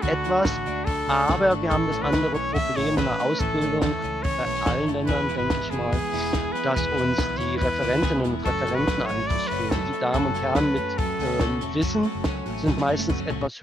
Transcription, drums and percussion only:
0.03 kick, hi-hat pedal, open hi-hat
0.24 hi-hat pedal, open hi-hat
0.45 kick, snare, hi-hat pedal, open hi-hat
0.66 hi-hat pedal, open hi-hat
0.87 kick, hi-hat pedal, open hi-hat
1.08 hi-hat pedal, open hi-hat
1.29 kick, snare, hi-hat pedal, open hi-hat
1.51 hi-hat pedal, open hi-hat
1.71 kick, hi-hat pedal, open hi-hat
1.92 hi-hat pedal, open hi-hat
2.13 kick, snare, hi-hat pedal, open hi-hat
2.35 hi-hat pedal, open hi-hat
2.56 kick, hi-hat pedal, open hi-hat
2.77 hi-hat pedal, open hi-hat
2.97 kick, snare, hi-hat pedal, open hi-hat
3.19 hi-hat pedal, open hi-hat
3.40 kick, hi-hat pedal, open hi-hat
3.61 hi-hat pedal, open hi-hat
3.82 kick, snare, hi-hat pedal, open hi-hat
4.04 hi-hat pedal, open hi-hat
4.24 kick, hi-hat pedal, open hi-hat
4.46 hi-hat pedal, open hi-hat
4.66 kick, snare, hi-hat pedal, open hi-hat
4.88 hi-hat pedal, open hi-hat
5.09 kick, hi-hat pedal, open hi-hat
5.29 hi-hat pedal, open hi-hat
5.50 kick, snare, hi-hat pedal, open hi-hat
5.72 hi-hat pedal, open hi-hat
5.92 kick, hi-hat pedal, open hi-hat
6.13 hi-hat pedal, open hi-hat
6.33 kick, snare, hi-hat pedal, open hi-hat
6.55 hi-hat pedal, open hi-hat
6.76 kick, hi-hat pedal, open hi-hat
6.98 hi-hat pedal, open hi-hat
7.18 kick, snare, hi-hat pedal, open hi-hat
7.40 hi-hat pedal, open hi-hat
7.61 kick, hi-hat pedal, open hi-hat
7.82 hi-hat pedal, open hi-hat
8.02 kick, snare, hi-hat pedal, open hi-hat
8.24 hi-hat pedal, open hi-hat
8.46 kick, hi-hat pedal, open hi-hat
8.67 hi-hat pedal, open hi-hat
8.87 kick, snare, hi-hat pedal, open hi-hat
9.09 hi-hat pedal, open hi-hat
9.30 kick, hi-hat pedal, open hi-hat
9.51 hi-hat pedal, open hi-hat
9.71 kick, snare, hi-hat pedal, open hi-hat
9.93 hi-hat pedal, open hi-hat
10.14 kick, hi-hat pedal, open hi-hat
10.34 hi-hat pedal, open hi-hat
10.55 kick, snare, hi-hat pedal, open hi-hat
10.77 hi-hat pedal, open hi-hat
10.98 kick, hi-hat pedal, open hi-hat
11.19 hi-hat pedal, open hi-hat
11.40 kick, snare, hi-hat pedal, open hi-hat
11.61 hi-hat pedal, open hi-hat
11.82 kick, closed hi-hat
12.04 open hi-hat
12.24 kick, snare, closed hi-hat
12.46 open hi-hat
12.67 kick, snare
12.77 snare
12.99 high tom
13.10 kick, mid tom
13.30 floor tom
13.41 floor tom

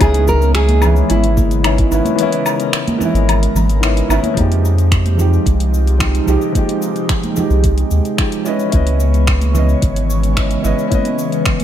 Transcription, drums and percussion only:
0.01 kick, closed hi-hat, cabasa, low woodblock
0.14 closed hi-hat, cabasa
0.28 kick, cabasa
0.42 cabasa
0.55 finger snap, closed hi-hat, cabasa
0.69 closed hi-hat, high conga, cabasa
0.82 low conga, cabasa, low woodblock
0.96 cabasa
1.10 closed hi-hat, cabasa
1.24 closed hi-hat, cabasa
1.37 kick, high conga, cabasa
1.51 closed hi-hat, cabasa
1.64 finger snap, closed hi-hat, cabasa, low woodblock
1.78 kick, closed hi-hat, cabasa
1.92 cabasa
2.05 closed hi-hat, high conga, cabasa
2.19 closed hi-hat, cabasa
2.32 closed hi-hat, cabasa
2.46 cabasa, low woodblock
2.60 closed hi-hat, cabasa
2.73 finger snap, closed hi-hat, cabasa
2.87 closed hi-hat, high conga, cabasa
3.00 low conga, cabasa
3.15 closed hi-hat, cabasa
3.29 closed hi-hat, cabasa, low woodblock
3.43 closed hi-hat, cabasa
3.55 high conga, low conga, cabasa
3.69 closed hi-hat, cabasa
3.83 finger snap, closed hi-hat, cabasa
3.97 closed hi-hat, cabasa
4.10 cabasa, low woodblock
4.23 closed hi-hat, high conga, cabasa
4.37 kick, closed hi-hat, high conga, cabasa
4.52 closed hi-hat, cabasa
4.65 cabasa
4.78 closed hi-hat, cabasa
4.92 finger snap, kick, closed hi-hat, cabasa
5.05 closed hi-hat, high conga, cabasa
5.18 low conga, cabasa
5.33 cabasa
5.46 kick, closed hi-hat, cabasa
5.60 closed hi-hat, cabasa
5.74 cabasa
5.87 closed hi-hat, cabasa
6.00 finger snap, kick, closed hi-hat, cabasa
6.15 closed hi-hat, cabasa
6.28 cabasa
6.41 cabasa
6.55 kick, closed hi-hat, high conga, cabasa
6.69 closed hi-hat, cabasa
6.82 cabasa
6.96 closed hi-hat, cabasa
7.09 finger snap, kick, closed hi-hat, cabasa
7.23 closed hi-hat, high conga, cabasa
7.36 low conga, cabasa
7.50 cabasa
7.64 kick, closed hi-hat, cabasa
7.78 closed hi-hat, cabasa
7.91 cabasa
8.05 closed hi-hat, cabasa
8.18 finger snap, kick, closed hi-hat, cabasa
8.32 closed hi-hat, cabasa
8.45 cabasa
8.59 cabasa
8.72 kick, closed hi-hat, high conga, cabasa
8.87 closed hi-hat, cabasa
9.00 cabasa
9.14 closed hi-hat, cabasa
9.27 finger snap, kick, closed hi-hat, cabasa
9.41 closed hi-hat, high conga, cabasa
9.54 low conga, cabasa
9.69 cabasa
9.82 kick, closed hi-hat, cabasa
9.96 closed hi-hat, cabasa
10.10 cabasa
10.23 closed hi-hat, cabasa
10.37 finger snap, kick, closed hi-hat, cabasa
10.51 closed hi-hat, cabasa
10.64 cabasa
10.79 cabasa
10.91 kick, closed hi-hat, high conga, cabasa
11.05 closed hi-hat, cabasa
11.18 cabasa
11.32 closed hi-hat, cabasa
11.46 finger snap, kick, closed hi-hat, cabasa
11.60 closed hi-hat, high conga, cabasa

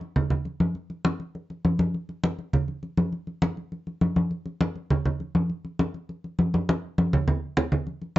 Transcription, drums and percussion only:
0.01 high conga
0.16 high conga, low conga
0.30 high conga, low conga
0.45 high conga
0.60 high conga
0.75 high conga
0.90 high conga
1.05 high conga
1.20 high conga
1.35 high conga
1.50 high conga
1.65 high conga
1.79 high conga
1.94 high conga
2.09 high conga
2.24 high conga
2.39 high conga
2.53 high conga, low conga
2.68 high conga
2.83 high conga
2.97 high conga
3.13 high conga
3.27 high conga
3.42 high conga
3.57 high conga
3.72 high conga
3.87 high conga
4.01 high conga
4.16 high conga
4.31 high conga
4.46 high conga
4.61 high conga
4.76 high conga
4.90 high conga, low conga
5.05 high conga, low conga
5.20 high conga
5.35 high conga
5.50 high conga
5.65 high conga
5.79 high conga
5.94 high conga
6.09 high conga
6.24 high conga
6.39 high conga
6.54 high conga
6.69 high conga
6.98 high conga
7.13 low conga
7.28 low conga
7.57 low conga
7.72 low conga
7.87 high conga
8.02 high conga

